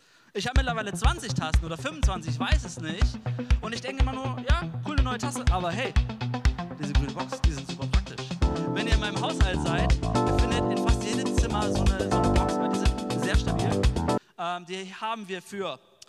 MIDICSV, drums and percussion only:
0, 0, Header, 1, 2, 480
1, 0, Start_track
1, 0, Tempo, 491803
1, 546, Time_signature, 4, 2, 24, 8
1, 13836, End_track
2, 0, Start_track
2, 0, Title_t, "Drums"
2, 544, Note_on_c, 9, 36, 101
2, 545, Note_on_c, 9, 42, 91
2, 642, Note_off_c, 9, 36, 0
2, 642, Note_off_c, 9, 42, 0
2, 662, Note_on_c, 9, 42, 49
2, 760, Note_off_c, 9, 42, 0
2, 900, Note_on_c, 9, 42, 49
2, 998, Note_off_c, 9, 42, 0
2, 1019, Note_on_c, 9, 36, 92
2, 1028, Note_on_c, 9, 42, 96
2, 1116, Note_off_c, 9, 36, 0
2, 1126, Note_off_c, 9, 42, 0
2, 1146, Note_on_c, 9, 42, 49
2, 1244, Note_off_c, 9, 42, 0
2, 1260, Note_on_c, 9, 42, 67
2, 1358, Note_off_c, 9, 42, 0
2, 1392, Note_on_c, 9, 42, 52
2, 1489, Note_off_c, 9, 42, 0
2, 1502, Note_on_c, 9, 36, 110
2, 1509, Note_on_c, 9, 42, 89
2, 1600, Note_off_c, 9, 36, 0
2, 1606, Note_off_c, 9, 42, 0
2, 1634, Note_on_c, 9, 42, 50
2, 1731, Note_off_c, 9, 42, 0
2, 1747, Note_on_c, 9, 42, 64
2, 1845, Note_off_c, 9, 42, 0
2, 1870, Note_on_c, 9, 42, 52
2, 1967, Note_off_c, 9, 42, 0
2, 1981, Note_on_c, 9, 36, 85
2, 1986, Note_on_c, 9, 42, 96
2, 2079, Note_off_c, 9, 36, 0
2, 2083, Note_off_c, 9, 42, 0
2, 2108, Note_on_c, 9, 42, 46
2, 2206, Note_off_c, 9, 42, 0
2, 2224, Note_on_c, 9, 42, 71
2, 2322, Note_off_c, 9, 42, 0
2, 2347, Note_on_c, 9, 42, 52
2, 2445, Note_off_c, 9, 42, 0
2, 2459, Note_on_c, 9, 36, 104
2, 2466, Note_on_c, 9, 42, 85
2, 2557, Note_off_c, 9, 36, 0
2, 2563, Note_off_c, 9, 42, 0
2, 2590, Note_on_c, 9, 42, 50
2, 2687, Note_off_c, 9, 42, 0
2, 2834, Note_on_c, 9, 42, 53
2, 2931, Note_off_c, 9, 42, 0
2, 2944, Note_on_c, 9, 36, 98
2, 2948, Note_on_c, 9, 42, 92
2, 3041, Note_off_c, 9, 36, 0
2, 3045, Note_off_c, 9, 42, 0
2, 3070, Note_on_c, 9, 42, 50
2, 3167, Note_off_c, 9, 42, 0
2, 3193, Note_on_c, 9, 42, 74
2, 3291, Note_off_c, 9, 42, 0
2, 3312, Note_on_c, 9, 42, 53
2, 3410, Note_off_c, 9, 42, 0
2, 3421, Note_on_c, 9, 36, 104
2, 3423, Note_on_c, 9, 42, 90
2, 3519, Note_off_c, 9, 36, 0
2, 3521, Note_off_c, 9, 42, 0
2, 3545, Note_on_c, 9, 42, 48
2, 3642, Note_off_c, 9, 42, 0
2, 3666, Note_on_c, 9, 42, 64
2, 3764, Note_off_c, 9, 42, 0
2, 3787, Note_on_c, 9, 42, 50
2, 3884, Note_off_c, 9, 42, 0
2, 3903, Note_on_c, 9, 36, 90
2, 3911, Note_on_c, 9, 42, 86
2, 4000, Note_off_c, 9, 36, 0
2, 4009, Note_off_c, 9, 42, 0
2, 4032, Note_on_c, 9, 42, 53
2, 4130, Note_off_c, 9, 42, 0
2, 4145, Note_on_c, 9, 42, 67
2, 4243, Note_off_c, 9, 42, 0
2, 4273, Note_on_c, 9, 42, 47
2, 4371, Note_off_c, 9, 42, 0
2, 4386, Note_on_c, 9, 42, 82
2, 4390, Note_on_c, 9, 36, 104
2, 4483, Note_off_c, 9, 42, 0
2, 4487, Note_off_c, 9, 36, 0
2, 4508, Note_on_c, 9, 42, 45
2, 4605, Note_off_c, 9, 42, 0
2, 4753, Note_on_c, 9, 42, 45
2, 4851, Note_off_c, 9, 42, 0
2, 4858, Note_on_c, 9, 36, 95
2, 4862, Note_on_c, 9, 42, 84
2, 4956, Note_off_c, 9, 36, 0
2, 4960, Note_off_c, 9, 42, 0
2, 4991, Note_on_c, 9, 42, 47
2, 5088, Note_off_c, 9, 42, 0
2, 5105, Note_on_c, 9, 42, 64
2, 5202, Note_off_c, 9, 42, 0
2, 5236, Note_on_c, 9, 42, 52
2, 5334, Note_off_c, 9, 42, 0
2, 5340, Note_on_c, 9, 36, 112
2, 5348, Note_on_c, 9, 42, 89
2, 5438, Note_off_c, 9, 36, 0
2, 5446, Note_off_c, 9, 42, 0
2, 5467, Note_on_c, 9, 42, 50
2, 5565, Note_off_c, 9, 42, 0
2, 5580, Note_on_c, 9, 42, 63
2, 5677, Note_off_c, 9, 42, 0
2, 5708, Note_on_c, 9, 42, 49
2, 5806, Note_off_c, 9, 42, 0
2, 5819, Note_on_c, 9, 36, 97
2, 5822, Note_on_c, 9, 42, 93
2, 5916, Note_off_c, 9, 36, 0
2, 5920, Note_off_c, 9, 42, 0
2, 5948, Note_on_c, 9, 42, 51
2, 6046, Note_off_c, 9, 42, 0
2, 6058, Note_on_c, 9, 42, 71
2, 6156, Note_off_c, 9, 42, 0
2, 6185, Note_on_c, 9, 42, 51
2, 6282, Note_off_c, 9, 42, 0
2, 6297, Note_on_c, 9, 36, 120
2, 6301, Note_on_c, 9, 42, 90
2, 6395, Note_off_c, 9, 36, 0
2, 6399, Note_off_c, 9, 42, 0
2, 6426, Note_on_c, 9, 42, 52
2, 6523, Note_off_c, 9, 42, 0
2, 6668, Note_on_c, 9, 42, 49
2, 6765, Note_off_c, 9, 42, 0
2, 6780, Note_on_c, 9, 42, 84
2, 6783, Note_on_c, 9, 36, 92
2, 6878, Note_off_c, 9, 42, 0
2, 6881, Note_off_c, 9, 36, 0
2, 6917, Note_on_c, 9, 42, 51
2, 7014, Note_off_c, 9, 42, 0
2, 7022, Note_on_c, 9, 42, 69
2, 7120, Note_off_c, 9, 42, 0
2, 7148, Note_on_c, 9, 42, 46
2, 7245, Note_off_c, 9, 42, 0
2, 7261, Note_on_c, 9, 36, 122
2, 7265, Note_on_c, 9, 42, 88
2, 7358, Note_off_c, 9, 36, 0
2, 7363, Note_off_c, 9, 42, 0
2, 7396, Note_on_c, 9, 42, 52
2, 7493, Note_off_c, 9, 42, 0
2, 7509, Note_on_c, 9, 42, 68
2, 7606, Note_off_c, 9, 42, 0
2, 7629, Note_on_c, 9, 42, 48
2, 7726, Note_off_c, 9, 42, 0
2, 7744, Note_on_c, 9, 42, 90
2, 7749, Note_on_c, 9, 36, 100
2, 7842, Note_off_c, 9, 42, 0
2, 7847, Note_off_c, 9, 36, 0
2, 7871, Note_on_c, 9, 42, 46
2, 7969, Note_off_c, 9, 42, 0
2, 7982, Note_on_c, 9, 42, 73
2, 8079, Note_off_c, 9, 42, 0
2, 8109, Note_on_c, 9, 42, 48
2, 8206, Note_off_c, 9, 42, 0
2, 8220, Note_on_c, 9, 42, 82
2, 8221, Note_on_c, 9, 36, 97
2, 8318, Note_off_c, 9, 36, 0
2, 8318, Note_off_c, 9, 42, 0
2, 8354, Note_on_c, 9, 42, 48
2, 8452, Note_off_c, 9, 42, 0
2, 8586, Note_on_c, 9, 42, 49
2, 8683, Note_off_c, 9, 42, 0
2, 8706, Note_on_c, 9, 36, 86
2, 8708, Note_on_c, 9, 42, 90
2, 8803, Note_off_c, 9, 36, 0
2, 8806, Note_off_c, 9, 42, 0
2, 8824, Note_on_c, 9, 42, 49
2, 8922, Note_off_c, 9, 42, 0
2, 8943, Note_on_c, 9, 42, 66
2, 9041, Note_off_c, 9, 42, 0
2, 9074, Note_on_c, 9, 42, 55
2, 9171, Note_off_c, 9, 42, 0
2, 9181, Note_on_c, 9, 36, 122
2, 9187, Note_on_c, 9, 42, 83
2, 9278, Note_off_c, 9, 36, 0
2, 9285, Note_off_c, 9, 42, 0
2, 9306, Note_on_c, 9, 42, 45
2, 9403, Note_off_c, 9, 42, 0
2, 9426, Note_on_c, 9, 42, 69
2, 9524, Note_off_c, 9, 42, 0
2, 9548, Note_on_c, 9, 42, 45
2, 9645, Note_off_c, 9, 42, 0
2, 9663, Note_on_c, 9, 36, 92
2, 9664, Note_on_c, 9, 42, 76
2, 9760, Note_off_c, 9, 36, 0
2, 9762, Note_off_c, 9, 42, 0
2, 9789, Note_on_c, 9, 42, 45
2, 9886, Note_off_c, 9, 42, 0
2, 9907, Note_on_c, 9, 42, 77
2, 10005, Note_off_c, 9, 42, 0
2, 10018, Note_on_c, 9, 42, 46
2, 10116, Note_off_c, 9, 42, 0
2, 10137, Note_on_c, 9, 36, 97
2, 10141, Note_on_c, 9, 42, 88
2, 10234, Note_off_c, 9, 36, 0
2, 10239, Note_off_c, 9, 42, 0
2, 10265, Note_on_c, 9, 42, 56
2, 10362, Note_off_c, 9, 42, 0
2, 10507, Note_on_c, 9, 42, 52
2, 10604, Note_off_c, 9, 42, 0
2, 10627, Note_on_c, 9, 36, 93
2, 10633, Note_on_c, 9, 42, 87
2, 10724, Note_off_c, 9, 36, 0
2, 10731, Note_off_c, 9, 42, 0
2, 10747, Note_on_c, 9, 42, 50
2, 10844, Note_off_c, 9, 42, 0
2, 10860, Note_on_c, 9, 42, 67
2, 10958, Note_off_c, 9, 42, 0
2, 10988, Note_on_c, 9, 42, 55
2, 11086, Note_off_c, 9, 42, 0
2, 11107, Note_on_c, 9, 36, 98
2, 11108, Note_on_c, 9, 42, 91
2, 11204, Note_off_c, 9, 36, 0
2, 11206, Note_off_c, 9, 42, 0
2, 11224, Note_on_c, 9, 42, 48
2, 11321, Note_off_c, 9, 42, 0
2, 11339, Note_on_c, 9, 42, 69
2, 11437, Note_off_c, 9, 42, 0
2, 11471, Note_on_c, 9, 42, 57
2, 11569, Note_off_c, 9, 42, 0
2, 11578, Note_on_c, 9, 42, 86
2, 11579, Note_on_c, 9, 36, 97
2, 11675, Note_off_c, 9, 42, 0
2, 11677, Note_off_c, 9, 36, 0
2, 11707, Note_on_c, 9, 42, 51
2, 11805, Note_off_c, 9, 42, 0
2, 11821, Note_on_c, 9, 42, 71
2, 11919, Note_off_c, 9, 42, 0
2, 11942, Note_on_c, 9, 42, 53
2, 12040, Note_off_c, 9, 42, 0
2, 12061, Note_on_c, 9, 42, 85
2, 12064, Note_on_c, 9, 36, 101
2, 12158, Note_off_c, 9, 42, 0
2, 12162, Note_off_c, 9, 36, 0
2, 12186, Note_on_c, 9, 42, 54
2, 12284, Note_off_c, 9, 42, 0
2, 12434, Note_on_c, 9, 42, 59
2, 12532, Note_off_c, 9, 42, 0
2, 12545, Note_on_c, 9, 42, 98
2, 12548, Note_on_c, 9, 36, 97
2, 12642, Note_off_c, 9, 42, 0
2, 12645, Note_off_c, 9, 36, 0
2, 12670, Note_on_c, 9, 42, 51
2, 12768, Note_off_c, 9, 42, 0
2, 12788, Note_on_c, 9, 42, 72
2, 12886, Note_off_c, 9, 42, 0
2, 12914, Note_on_c, 9, 42, 60
2, 13011, Note_off_c, 9, 42, 0
2, 13022, Note_on_c, 9, 36, 99
2, 13026, Note_on_c, 9, 42, 82
2, 13120, Note_off_c, 9, 36, 0
2, 13123, Note_off_c, 9, 42, 0
2, 13155, Note_on_c, 9, 42, 47
2, 13252, Note_off_c, 9, 42, 0
2, 13265, Note_on_c, 9, 42, 71
2, 13363, Note_off_c, 9, 42, 0
2, 13391, Note_on_c, 9, 42, 57
2, 13488, Note_off_c, 9, 42, 0
2, 13503, Note_on_c, 9, 42, 94
2, 13512, Note_on_c, 9, 36, 89
2, 13601, Note_off_c, 9, 42, 0
2, 13610, Note_off_c, 9, 36, 0
2, 13626, Note_on_c, 9, 42, 54
2, 13724, Note_off_c, 9, 42, 0
2, 13753, Note_on_c, 9, 42, 69
2, 13836, Note_off_c, 9, 42, 0
2, 13836, End_track
0, 0, End_of_file